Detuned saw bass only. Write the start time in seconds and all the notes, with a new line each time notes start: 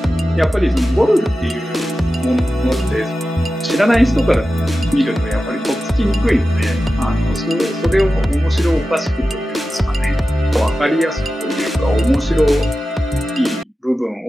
0.04 E2
0.53 B1
0.92 D2
1.41 E2
1.99 E2
2.48 B1
2.87 D2
3.36 E2
3.94 A1
4.43 E2
4.82 G1
5.31 A1
5.89 A1
6.38 E2
6.77 G1
7.11 A1
7.26 E1
7.84 G1
8.33 D2
8.73 F1
9.21 G1
9.79 G1
10.28 D2
10.68 F1
11.17 G1
11.75 C2
12.23 G1
12.63 A#1
13.12 C2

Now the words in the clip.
やっぱりそのゴルフっていうものって知らない人から見るとやっぱりとっつきにくいので、あの、そそれを面白おかしくというんですかね。わかりやすくというか面白い部分